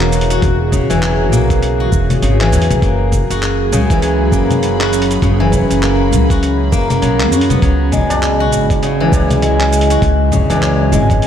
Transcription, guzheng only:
Already playing: C#3 E3 F#3 A#3 F#4
0.30 F#4
0.72 C#3
0.90 E3
1.02 F#3
1.32 A#3
1.80 F#4
2.22 C#3
2.40 E3
2.52 F#3
2.82 A#3
3.30 F#4
3.72 C#3
3.90 E3
4.02 F#3
4.32 A#3
4.80 F#4
5.22 C#3
5.40 E3
5.52 F#3
5.82 A#3
6.30 F#4
6.72 A#3
6.90 A#3
7.02 F#3
7.32 F#4
7.50 B3
7.62 F#3
7.92 G#3
8.40 F#4
8.82 C#3
9.00 E3
9.12 F#3
9.42 G#3
9.90 F#4
10.32 C#3
10.50 E3
10.62 F#3
10.92 G#3

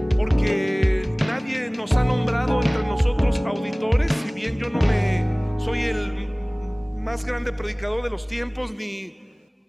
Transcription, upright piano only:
Already playing: D3 F#3 A3 B3 F#4
0.30 D3 F#3 A3 B3
0.35 D4
1.90 D3 F#3 A3 B3 F#4
2.46 D3 F#3 A3 B3 G#5
3.17 D3 F#3 A3 B3
3.21 C#4
4.74 D#3 F#3
4.81 G#3 B3
4.88 F#4

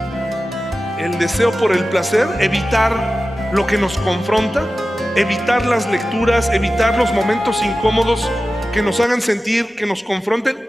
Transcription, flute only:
0.12 E5
0.52 E5
0.72 G5
1.33 C5
1.74 C#5
1.94 F5
2.55 G5
2.96 F5
3.36 E5
3.58 C5
4.12 C#5
4.17 C5
4.58 C5
4.99 C#5
5.19 F5
5.79 G5
6.41 F5
6.61 F5
7.21 G#5
8.22 C5
8.43 A#4

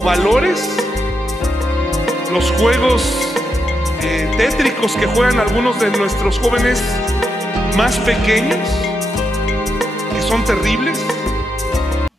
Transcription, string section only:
Already playing: D#3 G#3 G4 C5
1.41 D#3 C#4 F4
4.01 G#3 G4
6.58 F3 D#4
9.14 D#3 G#3 C5
11.75 C#4 F4

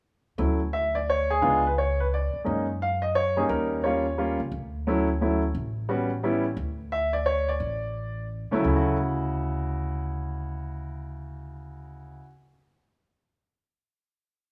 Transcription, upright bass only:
0.38 D2
1.42 C#2
2.33 muted upright bass stroke
2.46 F#2
3.49 D#2
4.40 C#2
4.52 D2
5.55 A1
6.57 D2
7.60 A1
8.52 muted upright bass stroke
8.64 D2

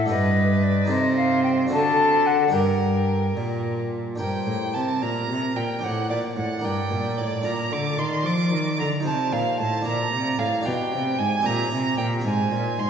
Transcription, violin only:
Already playing: A4
0.11 B4
0.91 C5
1.72 A4
2.54 A#4
4.20 G5
4.74 A5
5.03 A#5
5.56 G5
5.84 F#5
6.10 D5
6.37 F#5
6.65 G5
7.18 D5
7.45 A#5
7.73 D6
7.99 C6
8.26 D6
8.80 A#5
9.05 A5
9.33 F5
9.60 A5
9.86 A#5
10.39 F5
10.66 G5
11.19 G#5
11.46 A#5
11.98 G5
12.25 G#5
12.80 C6

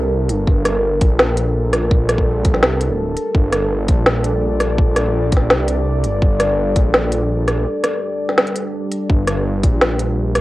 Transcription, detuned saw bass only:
Already playing: C2
0.29 G1
0.47 G1
1.01 A#1
2.45 A#1
2.63 C2
2.90 D1
3.35 G1
3.89 A#1
5.32 A#1
5.50 C2
6.04 G1
6.22 G1
6.76 A#1
9.10 G1
9.63 A#1

